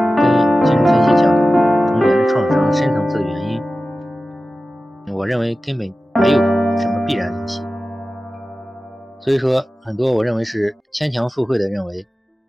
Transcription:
0.00 1.98 G3 soft
0.00 0.88 A3 medium
0.00 0.16 D4 soft
0.00 0.85 F4 medium
0.17 0.31 F3 medium
0.17 0.28 D4 medium
0.61 0.85 D#3 medium
0.61 0.86 C4 medium
0.85 0.93 A3 medium
0.85 0.90 F4 medium
1.07 1.53 F3 medium
1.07 1.56 D4 medium
1.54 2.00 A3 medium
1.54 2.03 F4 medium
2.01 2.49 C4 medium
2.01 5.02 G4 medium
2.50 3.96 D#3 soft
2.50 3.96 C4 soft
2.50 3.96 D4 soft
6.16 9.82 G2 soft
6.16 9.79 A#3 medium
6.16 9.83 G4 soft
6.22 9.86 D5 medium

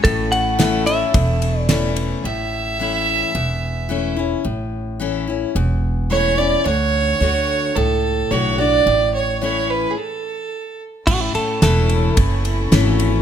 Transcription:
0.00 2.21 C#4 medium
0.00 2.22 E4 medium
0.00 0.33 A4 loud
0.00 2.22 A4 medium
0.05 1.02 A1 medium
0.05 1.09 A2 medium
0.05 kick loud
0.05 ride medium
0.32 0.86 F#5 loud
0.32 ride medium
0.59 0.85 E3 medium
0.59 0.86 A3 medium
0.59 0.86 C#4 medium
0.59 0.85 E4 medium
0.59 snare loud
0.59 ride medium
0.86 1.14 C#4 medium
0.86 1.13 E4 medium
0.86 1.60 E5 medium
0.86 ride medium
1.14 2.12 E1 medium
1.14 2.19 E2 medium
1.14 kick loud
1.14 ride medium
1.42 ride medium
1.60 1.93 D5 medium
1.69 2.22 E3 medium
1.69 2.22 A3 medium
1.69 2.22 C#4 medium
1.69 2.23 E4 medium
1.69 snare loud
1.69 ride medium
1.96 ride medium
2.24 3.22 A1 medium
2.24 3.30 A2 medium
2.24 4.13 E5 loud
2.80 3.32 E3 soft
2.80 3.32 A3 soft
2.80 3.33 C#4 medium
2.80 3.33 E4 medium
3.35 4.33 E1 medium
3.35 4.40 E2 medium
3.89 4.16 E3 medium
3.89 4.16 A3 soft
3.89 4.17 C#4 medium
3.89 4.15 E4 medium
4.16 4.45 C#4 soft
4.16 4.43 E4 soft
4.45 5.43 A1 medium
4.45 5.50 A2 medium
5.00 5.26 E3 medium
5.00 5.27 A3 medium
5.00 5.27 C#4 medium
5.00 5.26 E4 medium
5.27 5.55 C#4 soft
5.27 5.54 E4 soft
5.55 6.53 E1 medium
5.55 6.60 E2 medium
6.10 6.37 E3 soft
6.10 6.37 A3 soft
6.10 6.38 C#4 medium
6.10 6.37 E4 soft
6.10 6.39 C#5 medium
6.37 6.66 C#4 soft
6.37 6.65 E4 medium
6.37 6.65 D5 medium
6.65 7.15 D2 medium
6.65 7.19 D3 medium
6.65 7.77 C#5 loud
7.20 7.68 D2 medium
7.20 7.73 D3 medium
7.20 7.74 A3 medium
7.20 7.74 D4 medium
7.20 7.74 F#4 medium
7.76 8.23 C#2 medium
7.76 8.81 A2 medium
7.76 8.32 A4 medium
8.31 8.78 B1 medium
8.31 8.58 D3 soft
8.31 8.58 A3 soft
8.31 8.58 D4 medium
8.31 8.57 F#4 medium
8.31 8.59 C#5 medium
8.58 8.86 D4 soft
8.58 8.85 F#4 medium
8.58 9.10 D5 medium
8.86 9.84 A1 medium
8.86 9.91 A2 medium
9.14 9.40 C#5 medium
9.41 9.94 E3 soft
9.41 9.94 A3 soft
9.41 9.95 C#4 medium
9.41 9.95 E4 medium
9.41 9.72 C#5 medium
9.70 9.92 B4 medium
9.91 9.99 G#4 soft
9.98 10.80 A4 medium
11.07 11.33 A1 medium
11.07 12.12 A2 medium
11.07 13.22 C#4 medium
11.07 13.22 E4 medium
11.07 11.21 F#4 loud
11.07 13.22 A4 medium
11.07 kick loud
11.07 crash loud
11.21 11.34 E4 medium
11.35 11.62 A4 medium
11.35 muted upright bass stroke soft
11.35 ride medium
11.62 12.16 E1 loud
11.62 12.15 E3 medium
11.62 12.15 A3 medium
11.62 12.15 C#4 medium
11.62 12.16 E4 medium
11.62 12.16 A4 loud
11.62 snare loud
11.62 ride medium
11.89 ride medium
12.17 12.71 F#1 medium
12.17 13.22 E2 medium
12.17 kick loud
12.17 ride medium
12.45 ride medium
12.72 13.22 G#1 medium
12.72 13.22 E3 medium
12.72 13.22 A3 medium
12.72 13.22 C#4 medium
12.72 13.22 E4 medium
12.72 snare loud
12.72 ride medium
13.00 ride medium

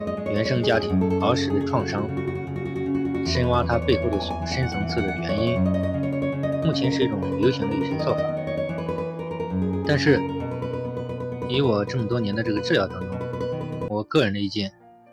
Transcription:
0.00 0.89 G#2 soft
0.00 0.16 G#3 soft
0.07 0.16 D#5 medium
0.17 0.54 G#3 soft
0.26 0.35 C#5 medium
0.36 0.44 C#5 medium
0.45 0.54 C#5 medium
0.55 0.93 G#3 soft
0.64 0.72 G#4 medium
0.74 0.81 G#4 medium
0.83 0.92 G#4 medium
0.90 3.21 F#2 medium
1.01 1.09 A4 medium
1.10 1.19 A4 medium
1.20 1.30 A4 medium
1.30 1.69 C#3 soft
1.39 1.49 G#4 medium
1.50 1.59 G#4 medium
1.61 1.70 G#4 medium
1.70 2.07 C#3 soft
1.80 1.88 F#4 medium
1.89 1.97 F#4 medium
1.98 2.08 F#4 medium
2.08 2.46 C#3 soft
2.17 2.26 F#4 medium
2.27 2.34 F#4 medium
2.35 2.46 F#4 medium
2.47 2.85 C#3 soft
2.56 2.64 F#4 medium
2.65 2.74 F#4 medium
2.76 2.86 F#4 medium
2.86 3.26 C#3 soft
2.95 3.04 F#4 medium
3.05 3.13 F#4 medium
3.14 3.25 F#4 medium
3.25 5.52 E2 medium
3.35 3.42 B4 medium
3.43 3.52 B4 medium
3.53 3.64 B4 medium
3.63 4.01 E3 soft
3.73 3.81 C#5 medium
3.82 3.91 C#5 medium
3.92 4.02 C#5 medium
4.02 4.41 E3 medium
4.13 4.21 G#5 medium
4.22 4.29 G#5 medium
4.30 4.41 G#5 medium
4.42 4.79 E3 soft
4.51 4.61 F#5 medium
4.63 4.71 F#5 medium
4.72 4.80 F#5 medium
4.80 5.17 E3 soft
4.89 4.97 F#5 medium
4.98 5.07 F#5 medium
5.08 5.18 F#5 medium
5.18 5.56 E3 soft
5.29 5.37 C#5 medium
5.38 5.46 C#5 medium
5.47 5.56 C#5 medium
5.56 5.94 F#2 medium
5.66 5.73 D#5 medium
5.74 5.82 D#5 medium
5.83 5.94 D#5 medium
5.94 6.31 C#3 soft
6.03 6.11 C#5 medium
6.12 6.21 C#5 medium
6.22 6.32 C#5 medium
6.32 6.71 C#3 medium
6.43 6.51 D#5 medium
6.52 6.61 D#5 medium
6.62 6.72 D#5 medium
6.73 7.11 C#3 soft
6.84 6.91 A#4 medium
6.92 7.00 A#4 medium
7.02 7.12 A#4 medium
7.12 7.51 C#3 soft
7.22 7.31 B4 medium
7.32 7.41 B4 medium
7.43 7.52 B4 medium
7.52 7.91 C#3 soft
7.62 7.70 A#4 medium
7.71 7.80 A#4 medium
7.81 7.90 A#4 medium
7.91 8.67 D#3 medium
7.99 8.08 D#5 medium
8.09 8.17 D#5 medium
8.18 8.29 D#5 medium
8.29 8.69 B3 soft
8.37 8.46 C#5 medium
8.47 8.56 C#5 medium
8.57 8.68 C#5 medium
8.69 9.49 E3 medium
8.78 8.87 B4 medium
8.89 8.97 B4 medium
8.98 9.09 B4 medium
9.19 9.30 A#4 medium
9.31 9.38 A#4 medium
9.40 9.51 A#4 medium
9.50 10.37 F#2 soft
9.62 9.72 G#4 soft
9.73 9.83 G#4 medium
9.85 9.95 G#4 medium
9.96 10.41 C#3 soft
10.06 10.15 A#4 soft
10.17 10.27 A#4 medium
10.29 10.40 A#4 medium
10.40 13.07 B2 soft
10.51 10.61 B4 medium
10.62 10.72 B4 medium
10.73 10.85 B4 medium
10.85 11.31 B3 soft
10.97 11.08 B4 medium
11.09 11.19 B4 medium
11.20 11.31 B4 medium
11.32 11.74 B3 soft
11.42 11.53 B4 medium
11.54 11.63 B4 medium
11.64 11.76 B4 medium
11.75 12.21 B3 soft
11.87 11.98 B4 medium
11.99 12.10 B4 medium
12.11 12.23 B4 medium
12.22 12.66 B3 soft
12.33 12.44 B4 soft
12.45 12.56 B4 medium
12.57 12.68 B4 medium
12.68 13.11 B3 soft
12.79 12.89 B4 soft
12.90 13.00 B4 medium
13.01 13.11 B4 medium
13.12 13.88 B2 medium
13.21 13.31 B4 medium
13.33 13.39 B4 medium
13.40 13.51 B4 medium
13.52 13.88 D#3 soft
13.61 13.71 B4 medium
13.72 13.80 B4 medium
13.81 13.88 B4 medium

